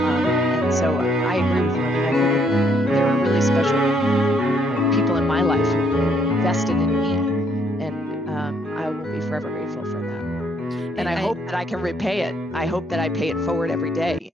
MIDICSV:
0, 0, Header, 1, 5, 480
1, 0, Start_track
1, 0, Tempo, 378072
1, 2703, Time_signature, 7, 2, 24, 8
1, 7029, Tempo, 387847
1, 17734, End_track
2, 0, Start_track
2, 0, Title_t, "Clarinet"
2, 0, Program_c, 0, 71
2, 0, Note_on_c, 0, 71, 79
2, 312, Note_on_c, 0, 75, 94
2, 331, Note_off_c, 0, 71, 0
2, 786, Note_on_c, 0, 73, 78
2, 805, Note_off_c, 0, 75, 0
2, 1211, Note_off_c, 0, 73, 0
2, 1211, Note_on_c, 0, 73, 45
2, 1268, Note_on_c, 0, 71, 66
2, 1287, Note_off_c, 0, 73, 0
2, 1507, Note_off_c, 0, 71, 0
2, 2704, Note_on_c, 0, 71, 101
2, 3148, Note_off_c, 0, 71, 0
2, 3161, Note_on_c, 0, 71, 93
2, 3646, Note_on_c, 0, 73, 93
2, 3665, Note_off_c, 0, 71, 0
2, 4144, Note_on_c, 0, 71, 97
2, 4163, Note_off_c, 0, 73, 0
2, 4615, Note_on_c, 0, 69, 89
2, 4634, Note_off_c, 0, 71, 0
2, 4855, Note_on_c, 0, 68, 91
2, 4874, Note_off_c, 0, 69, 0
2, 5579, Note_on_c, 0, 66, 83
2, 5598, Note_off_c, 0, 68, 0
2, 5817, Note_on_c, 0, 68, 82
2, 5836, Note_off_c, 0, 66, 0
2, 8941, Note_off_c, 0, 68, 0
2, 9925, Note_on_c, 0, 63, 52
2, 10408, Note_on_c, 0, 66, 50
2, 10427, Note_off_c, 0, 63, 0
2, 10485, Note_on_c, 0, 64, 41
2, 10504, Note_off_c, 0, 66, 0
2, 10587, Note_on_c, 0, 66, 52
2, 10606, Note_off_c, 0, 64, 0
2, 10885, Note_on_c, 0, 68, 58
2, 10903, Note_off_c, 0, 66, 0
2, 11124, Note_off_c, 0, 68, 0
2, 11129, Note_on_c, 0, 69, 59
2, 11351, Note_off_c, 0, 69, 0
2, 11361, Note_on_c, 0, 71, 64
2, 11842, Note_on_c, 0, 68, 56
2, 11860, Note_off_c, 0, 71, 0
2, 12323, Note_off_c, 0, 68, 0
2, 12336, Note_on_c, 0, 68, 59
2, 12553, Note_off_c, 0, 68, 0
2, 12578, Note_on_c, 0, 71, 66
2, 13050, Note_on_c, 0, 68, 56
2, 13068, Note_off_c, 0, 71, 0
2, 13295, Note_on_c, 0, 66, 57
2, 13313, Note_off_c, 0, 68, 0
2, 13540, Note_on_c, 0, 64, 51
2, 13559, Note_off_c, 0, 66, 0
2, 14485, Note_off_c, 0, 64, 0
2, 16636, Note_on_c, 0, 69, 69
2, 17107, Note_on_c, 0, 66, 62
2, 17125, Note_off_c, 0, 69, 0
2, 17576, Note_off_c, 0, 66, 0
2, 17584, Note_on_c, 0, 64, 68
2, 17734, Note_off_c, 0, 64, 0
2, 17734, End_track
3, 0, Start_track
3, 0, Title_t, "Marimba"
3, 0, Program_c, 1, 12
3, 72, Note_on_c, 1, 59, 71
3, 287, Note_off_c, 1, 59, 0
3, 309, Note_on_c, 1, 66, 75
3, 525, Note_off_c, 1, 66, 0
3, 549, Note_on_c, 1, 59, 71
3, 764, Note_off_c, 1, 59, 0
3, 791, Note_on_c, 1, 68, 67
3, 1004, Note_off_c, 1, 68, 0
3, 1030, Note_on_c, 1, 59, 70
3, 1244, Note_off_c, 1, 59, 0
3, 1269, Note_on_c, 1, 66, 69
3, 1699, Note_off_c, 1, 66, 0
3, 1745, Note_on_c, 1, 59, 74
3, 1961, Note_off_c, 1, 59, 0
3, 1986, Note_on_c, 1, 68, 78
3, 2200, Note_off_c, 1, 68, 0
3, 2223, Note_on_c, 1, 59, 70
3, 2438, Note_off_c, 1, 59, 0
3, 2462, Note_on_c, 1, 68, 70
3, 2677, Note_off_c, 1, 68, 0
3, 2694, Note_on_c, 1, 61, 89
3, 2912, Note_off_c, 1, 61, 0
3, 2929, Note_on_c, 1, 64, 71
3, 3364, Note_off_c, 1, 64, 0
3, 3408, Note_on_c, 1, 59, 70
3, 3628, Note_off_c, 1, 59, 0
3, 3647, Note_on_c, 1, 68, 70
3, 3868, Note_off_c, 1, 68, 0
3, 3884, Note_on_c, 1, 59, 76
3, 4107, Note_off_c, 1, 59, 0
3, 4124, Note_on_c, 1, 68, 70
3, 4347, Note_off_c, 1, 68, 0
3, 4363, Note_on_c, 1, 59, 74
3, 4586, Note_off_c, 1, 59, 0
3, 4607, Note_on_c, 1, 68, 80
3, 5043, Note_off_c, 1, 68, 0
3, 5092, Note_on_c, 1, 59, 78
3, 5311, Note_off_c, 1, 59, 0
3, 5329, Note_on_c, 1, 68, 75
3, 5549, Note_off_c, 1, 68, 0
3, 5567, Note_on_c, 1, 59, 69
3, 5788, Note_off_c, 1, 59, 0
3, 5810, Note_on_c, 1, 68, 67
3, 6031, Note_off_c, 1, 68, 0
3, 6050, Note_on_c, 1, 61, 88
3, 6271, Note_off_c, 1, 61, 0
3, 6294, Note_on_c, 1, 64, 66
3, 6731, Note_off_c, 1, 64, 0
3, 6777, Note_on_c, 1, 61, 64
3, 6999, Note_off_c, 1, 61, 0
3, 7017, Note_on_c, 1, 69, 72
3, 7236, Note_off_c, 1, 69, 0
3, 7257, Note_on_c, 1, 61, 64
3, 7474, Note_off_c, 1, 61, 0
3, 7498, Note_on_c, 1, 69, 65
3, 7713, Note_off_c, 1, 69, 0
3, 7737, Note_on_c, 1, 61, 62
3, 7952, Note_off_c, 1, 61, 0
3, 7976, Note_on_c, 1, 57, 72
3, 8407, Note_off_c, 1, 57, 0
3, 8453, Note_on_c, 1, 61, 74
3, 8671, Note_off_c, 1, 61, 0
3, 8694, Note_on_c, 1, 69, 66
3, 8914, Note_off_c, 1, 69, 0
3, 8939, Note_on_c, 1, 61, 61
3, 9160, Note_off_c, 1, 61, 0
3, 9182, Note_on_c, 1, 69, 61
3, 9403, Note_off_c, 1, 69, 0
3, 9427, Note_on_c, 1, 59, 53
3, 9647, Note_off_c, 1, 59, 0
3, 9670, Note_on_c, 1, 68, 42
3, 9889, Note_off_c, 1, 68, 0
3, 9914, Note_on_c, 1, 59, 46
3, 10132, Note_off_c, 1, 59, 0
3, 10157, Note_on_c, 1, 66, 49
3, 10375, Note_off_c, 1, 66, 0
3, 10401, Note_on_c, 1, 59, 49
3, 10834, Note_off_c, 1, 59, 0
3, 10882, Note_on_c, 1, 68, 45
3, 11098, Note_off_c, 1, 68, 0
3, 11117, Note_on_c, 1, 59, 46
3, 11336, Note_off_c, 1, 59, 0
3, 11368, Note_on_c, 1, 68, 47
3, 11583, Note_off_c, 1, 68, 0
3, 11608, Note_on_c, 1, 59, 43
3, 11823, Note_off_c, 1, 59, 0
3, 11840, Note_on_c, 1, 66, 48
3, 12058, Note_off_c, 1, 66, 0
3, 12079, Note_on_c, 1, 59, 49
3, 12296, Note_off_c, 1, 59, 0
3, 12316, Note_on_c, 1, 66, 45
3, 12748, Note_off_c, 1, 66, 0
3, 12794, Note_on_c, 1, 59, 57
3, 13011, Note_off_c, 1, 59, 0
3, 13036, Note_on_c, 1, 68, 48
3, 13252, Note_off_c, 1, 68, 0
3, 13276, Note_on_c, 1, 59, 54
3, 13493, Note_off_c, 1, 59, 0
3, 13516, Note_on_c, 1, 68, 48
3, 13732, Note_off_c, 1, 68, 0
3, 13754, Note_on_c, 1, 59, 54
3, 14185, Note_off_c, 1, 59, 0
3, 14235, Note_on_c, 1, 68, 49
3, 14450, Note_off_c, 1, 68, 0
3, 14467, Note_on_c, 1, 59, 48
3, 14685, Note_off_c, 1, 59, 0
3, 14705, Note_on_c, 1, 68, 55
3, 14923, Note_off_c, 1, 68, 0
3, 14941, Note_on_c, 1, 59, 47
3, 15160, Note_off_c, 1, 59, 0
3, 15178, Note_on_c, 1, 68, 55
3, 15399, Note_off_c, 1, 68, 0
3, 15419, Note_on_c, 1, 59, 53
3, 15639, Note_off_c, 1, 59, 0
3, 15660, Note_on_c, 1, 66, 51
3, 16093, Note_off_c, 1, 66, 0
3, 16140, Note_on_c, 1, 61, 64
3, 16359, Note_off_c, 1, 61, 0
3, 16386, Note_on_c, 1, 69, 52
3, 16602, Note_off_c, 1, 69, 0
3, 16627, Note_on_c, 1, 61, 51
3, 16843, Note_off_c, 1, 61, 0
3, 16866, Note_on_c, 1, 69, 54
3, 17082, Note_off_c, 1, 69, 0
3, 17103, Note_on_c, 1, 61, 61
3, 17536, Note_off_c, 1, 61, 0
3, 17583, Note_on_c, 1, 69, 49
3, 17734, Note_off_c, 1, 69, 0
3, 17734, End_track
4, 0, Start_track
4, 0, Title_t, "Viola"
4, 0, Program_c, 2, 41
4, 0, Note_on_c, 2, 63, 94
4, 787, Note_on_c, 2, 59, 90
4, 806, Note_off_c, 2, 63, 0
4, 1264, Note_on_c, 2, 63, 94
4, 1283, Note_off_c, 2, 59, 0
4, 1737, Note_on_c, 2, 61, 93
4, 1756, Note_off_c, 2, 63, 0
4, 1991, Note_on_c, 2, 59, 86
4, 2010, Note_off_c, 2, 61, 0
4, 2218, Note_on_c, 2, 63, 92
4, 2237, Note_off_c, 2, 59, 0
4, 2692, Note_off_c, 2, 63, 0
4, 2700, Note_on_c, 2, 64, 92
4, 3607, Note_off_c, 2, 64, 0
4, 3653, Note_on_c, 2, 61, 98
4, 6051, Note_on_c, 2, 64, 85
4, 6070, Note_off_c, 2, 61, 0
4, 6533, Note_on_c, 2, 61, 81
4, 6553, Note_off_c, 2, 64, 0
4, 6774, Note_off_c, 2, 61, 0
4, 6781, Note_on_c, 2, 63, 84
4, 7504, Note_on_c, 2, 61, 83
4, 7523, Note_off_c, 2, 63, 0
4, 7978, Note_on_c, 2, 59, 77
4, 7997, Note_off_c, 2, 61, 0
4, 8218, Note_off_c, 2, 59, 0
4, 8227, Note_on_c, 2, 61, 81
4, 8446, Note_off_c, 2, 61, 0
4, 8460, Note_on_c, 2, 59, 71
4, 8568, Note_off_c, 2, 59, 0
4, 8697, Note_on_c, 2, 61, 76
4, 9151, Note_off_c, 2, 61, 0
4, 17734, End_track
5, 0, Start_track
5, 0, Title_t, "Cello"
5, 0, Program_c, 3, 42
5, 303, Note_on_c, 3, 47, 87
5, 741, Note_off_c, 3, 47, 0
5, 783, Note_on_c, 3, 42, 81
5, 1219, Note_off_c, 3, 42, 0
5, 1264, Note_on_c, 3, 47, 94
5, 1701, Note_off_c, 3, 47, 0
5, 1745, Note_on_c, 3, 42, 83
5, 2180, Note_off_c, 3, 42, 0
5, 2227, Note_on_c, 3, 47, 89
5, 2696, Note_on_c, 3, 49, 98
5, 2715, Note_off_c, 3, 47, 0
5, 3133, Note_off_c, 3, 49, 0
5, 3168, Note_on_c, 3, 44, 91
5, 3391, Note_off_c, 3, 44, 0
5, 3639, Note_on_c, 3, 49, 88
5, 4084, Note_off_c, 3, 49, 0
5, 4123, Note_on_c, 3, 44, 88
5, 4566, Note_off_c, 3, 44, 0
5, 4606, Note_on_c, 3, 49, 91
5, 5048, Note_off_c, 3, 49, 0
5, 5084, Note_on_c, 3, 44, 81
5, 5526, Note_off_c, 3, 44, 0
5, 5568, Note_on_c, 3, 49, 81
5, 6052, Note_on_c, 3, 45, 87
5, 6071, Note_off_c, 3, 49, 0
5, 6494, Note_off_c, 3, 45, 0
5, 6533, Note_on_c, 3, 40, 82
5, 6757, Note_off_c, 3, 40, 0
5, 7021, Note_on_c, 3, 45, 80
5, 7455, Note_off_c, 3, 45, 0
5, 7492, Note_on_c, 3, 40, 82
5, 7928, Note_off_c, 3, 40, 0
5, 7973, Note_on_c, 3, 45, 82
5, 8410, Note_off_c, 3, 45, 0
5, 8459, Note_on_c, 3, 40, 78
5, 8897, Note_off_c, 3, 40, 0
5, 8941, Note_on_c, 3, 42, 64
5, 9161, Note_off_c, 3, 42, 0
5, 9183, Note_on_c, 3, 44, 69
5, 9404, Note_off_c, 3, 44, 0
5, 9422, Note_on_c, 3, 44, 58
5, 9866, Note_off_c, 3, 44, 0
5, 9908, Note_on_c, 3, 51, 47
5, 10351, Note_off_c, 3, 51, 0
5, 10393, Note_on_c, 3, 44, 52
5, 10834, Note_off_c, 3, 44, 0
5, 10875, Note_on_c, 3, 51, 52
5, 11315, Note_off_c, 3, 51, 0
5, 11360, Note_on_c, 3, 44, 55
5, 11799, Note_off_c, 3, 44, 0
5, 11843, Note_on_c, 3, 51, 56
5, 12279, Note_off_c, 3, 51, 0
5, 12311, Note_on_c, 3, 44, 61
5, 12750, Note_off_c, 3, 44, 0
5, 12792, Note_on_c, 3, 40, 61
5, 13230, Note_off_c, 3, 40, 0
5, 13267, Note_on_c, 3, 47, 57
5, 13707, Note_off_c, 3, 47, 0
5, 13749, Note_on_c, 3, 40, 52
5, 14187, Note_off_c, 3, 40, 0
5, 14223, Note_on_c, 3, 47, 58
5, 14662, Note_off_c, 3, 47, 0
5, 14704, Note_on_c, 3, 40, 56
5, 15142, Note_off_c, 3, 40, 0
5, 15185, Note_on_c, 3, 47, 56
5, 15622, Note_off_c, 3, 47, 0
5, 15661, Note_on_c, 3, 40, 66
5, 16099, Note_off_c, 3, 40, 0
5, 16148, Note_on_c, 3, 45, 62
5, 16583, Note_off_c, 3, 45, 0
5, 16627, Note_on_c, 3, 40, 59
5, 17063, Note_off_c, 3, 40, 0
5, 17099, Note_on_c, 3, 45, 59
5, 17538, Note_off_c, 3, 45, 0
5, 17585, Note_on_c, 3, 40, 60
5, 17734, Note_off_c, 3, 40, 0
5, 17734, End_track
0, 0, End_of_file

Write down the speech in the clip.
um, and so i agree with you i mean i think it, there are really special um, people in my life who who invested in me and um, i will be forever grateful for that and I, I, hope that I can repay it. I hope that I pay it forward every day.